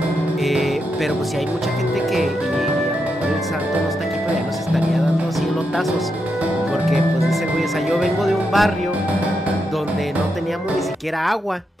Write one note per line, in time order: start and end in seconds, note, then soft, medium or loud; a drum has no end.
0.00 0.52 D3 medium
0.00 0.36 D3 medium
0.00 0.10 A3 medium
0.00 0.10 C4 medium
0.00 0.10 F#4 medium
0.00 0.29 C5 medium
0.00 pandeiro medium
0.15 0.51 A3 medium
0.15 0.51 C4 medium
0.15 0.51 F#4 medium
0.15 pandeiro soft
0.28 pandeiro medium
0.40 0.52 A2 medium
0.40 pandeiro medium
0.55 1.06 A2 medium
0.55 0.89 A2 medium
0.55 0.77 A3 medium
0.55 0.78 C4 medium
0.55 0.78 F#4 medium
0.55 pandeiro medium
0.69 pandeiro soft
0.81 0.97 A3 medium
0.81 0.97 C4 medium
0.81 0.97 F#4 medium
0.81 pandeiro medium
0.93 1.06 A2 medium
0.93 pandeiro medium
1.08 1.54 A2 medium
1.08 1.59 D3 medium
1.08 1.24 A3 medium
1.08 1.24 C4 soft
1.08 1.25 F#4 medium
1.08 pandeiro medium
1.22 pandeiro soft
1.34 1.60 A3 medium
1.34 1.60 C4 medium
1.34 1.60 F#4 medium
1.34 pandeiro medium
1.47 pandeiro medium
1.61 2.13 A2 medium
1.61 1.86 B2 medium
1.61 1.89 C5 medium
1.61 pandeiro medium
1.75 1.98 A3 medium
1.75 1.98 C4 medium
1.75 1.98 F#4 medium
1.75 pandeiro soft
1.87 2.12 A2 medium
1.87 2.42 B4 loud
1.87 pandeiro medium
1.99 2.24 D4 medium
1.99 2.24 E4 medium
1.99 2.24 B4 medium
1.99 pandeiro medium
2.14 2.49 G2 medium
2.14 2.66 G3 medium
2.14 pandeiro medium
2.28 pandeiro soft
2.40 2.95 D5 loud
2.40 pandeiro medium
2.53 2.65 D3 medium
2.53 2.90 D4 soft
2.53 2.90 E4 medium
2.53 2.90 B4 medium
2.53 pandeiro medium
2.68 3.02 D3 medium
2.68 3.19 D3 medium
2.68 pandeiro medium
2.82 pandeiro soft
2.94 3.17 D4 soft
2.94 3.17 E4 medium
2.94 3.17 B4 medium
2.94 3.20 E5 loud
2.94 pandeiro medium
3.06 3.19 D3 medium
3.06 pandeiro medium
3.21 3.67 G2 medium
3.21 3.72 G3 medium
3.21 3.57 C4 medium
3.21 3.58 E4 medium
3.21 3.58 A4 medium
3.21 3.36 D5 loud
3.21 pandeiro medium
3.35 3.61 C5 medium
3.35 3.39 C#5 medium
3.35 pandeiro soft
3.47 pandeiro medium
3.59 3.96 C4 medium
3.59 3.97 E4 medium
3.59 3.97 A4 medium
3.59 3.99 D5 loud
3.59 pandeiro medium
3.75 4.20 G2 medium
3.75 4.26 G3 medium
3.75 pandeiro medium
3.89 pandeiro soft
4.00 4.24 C4 medium
4.00 4.24 E4 medium
4.00 4.24 A4 medium
4.00 4.50 E5 medium
4.00 pandeiro medium
4.13 pandeiro medium
4.28 4.62 A2 loud
4.28 4.79 A2 medium
4.28 4.54 G3 medium
4.28 4.54 C4 medium
4.28 4.54 E4 medium
4.28 pandeiro medium
4.42 pandeiro soft
4.54 pandeiro medium
4.66 4.79 E3 medium
4.66 5.03 G3 medium
4.66 5.04 C4 medium
4.66 5.04 E4 medium
4.66 pandeiro medium
4.82 5.20 E3 medium
4.82 5.32 E3 medium
4.82 pandeiro medium
4.96 pandeiro soft
5.07 5.24 G3 soft
5.07 5.24 C4 medium
5.07 5.24 E4 medium
5.07 pandeiro medium
5.20 5.32 C3 medium
5.20 pandeiro medium
5.35 5.80 D3 loud
5.35 5.86 D3 medium
5.35 5.60 A3 medium
5.35 5.61 C4 medium
5.35 5.61 F#4 medium
5.35 pandeiro medium
5.49 pandeiro soft
5.60 pandeiro medium
5.73 6.10 A3 medium
5.73 6.10 C4 medium
5.73 6.11 F#4 medium
5.73 pandeiro medium
5.88 6.34 A2 loud
5.88 6.39 A2 medium
5.88 6.13 C5 medium
5.88 pandeiro medium
6.02 pandeiro soft
6.14 6.30 A3 medium
6.14 6.31 C4 medium
6.14 6.31 F#4 medium
6.14 6.68 B4 medium
6.14 6.19 C5 medium
6.14 pandeiro medium
6.26 pandeiro medium
6.41 6.92 A2 medium
6.41 6.76 A2 medium
6.41 6.51 G3 medium
6.41 6.51 C4 medium
6.41 6.51 E4 medium
6.41 pandeiro medium
6.55 6.91 G3 medium
6.55 6.91 C4 medium
6.55 6.91 E4 medium
6.55 pandeiro soft
6.67 7.19 D5 loud
6.67 pandeiro medium
6.80 6.92 E3 medium
6.80 pandeiro medium
6.95 7.46 E3 medium
6.95 7.34 E3 medium
6.95 7.11 G3 medium
6.95 7.11 C4 medium
6.95 7.11 E4 medium
6.95 pandeiro medium
7.09 pandeiro soft
7.20 7.44 G3 medium
7.20 7.44 C4 medium
7.20 7.44 E4 medium
7.20 7.75 C5 loud
7.20 pandeiro medium
7.33 7.46 A2 medium
7.33 pandeiro medium
7.48 7.94 D3 loud
7.48 7.99 D3 medium
7.48 7.64 A3 medium
7.48 7.64 C4 medium
7.48 7.65 G4 medium
7.48 pandeiro medium
7.62 pandeiro soft
7.73 8.10 A3 soft
7.73 8.11 C4 medium
7.73 8.11 G4 medium
7.73 8.16 E5 loud
7.73 7.77 F#5 medium
7.73 pandeiro medium
7.87 pandeiro medium
8.02 8.47 A2 loud
8.02 8.53 A2 medium
8.02 pandeiro medium
8.14 8.53 A3 medium
8.14 8.54 C4 medium
8.14 8.54 G4 medium
8.14 8.28 F#5 loud
8.14 pandeiro soft
8.27 10.14 G5 loud
8.27 pandeiro medium
8.40 pandeiro medium
8.55 8.65 G2 medium
8.55 8.64 G3 medium
8.55 8.64 B3 medium
8.55 8.64 D4 medium
8.55 pandeiro loud
8.93 9.04 G2 loud
8.93 9.02 G3 medium
8.93 9.03 B3 medium
8.93 9.03 D4 medium
8.93 pandeiro medium
9.08 9.18 G2 medium
9.08 9.17 G3 loud
9.08 9.17 B3 loud
9.08 9.17 D4 loud
9.08 pandeiro loud
9.22 9.32 G2 medium
9.22 9.30 G3 medium
9.22 9.31 B3 medium
9.22 9.30 D4 medium
9.22 pandeiro loud
9.46 9.57 G2 medium
9.46 9.56 G3 medium
9.46 9.56 B3 medium
9.46 9.56 D4 loud
9.46 pandeiro loud
9.87 9.98 G2 loud
9.87 9.96 G3 medium
9.87 9.96 B3 medium
9.87 9.96 D4 medium
9.87 pandeiro medium
10.15 10.25 G2 loud
10.15 10.23 G3 medium
10.15 10.24 B3 medium
10.15 10.23 D4 medium
10.15 pandeiro loud
10.42 10.55 B4 medium
10.54 10.68 C5 medium
10.68 10.91 D3 medium
10.68 10.95 D3 medium
10.68 10.84 C#4 medium
10.68 10.85 F#4 medium
10.68 10.85 A4 medium
10.68 10.74 D5 medium
10.68 pandeiro medium
10.82 10.95 E5 medium
10.82 pandeiro soft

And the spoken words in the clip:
Eh, pero pues si hay mucha gente que, y, y a lo mejor el santo no está aquí, pero ya nos estaría dando así elotazos. Porque pues dice el güey, o sea, yo vengo de un barrio donde no teníamos ni siquiera agua.